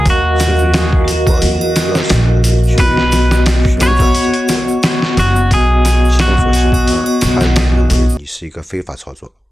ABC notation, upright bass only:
X:1
M:4/4
L:1/8
Q:"Swing 16ths" 1/4=88
K:Cblyd
V:1 name="Upright bass" clef=bass
E,,4 E,, z B,,,2 | =B,,,4 z3 ^F,,, | =B,,,4 z B,,,2 B,,, |]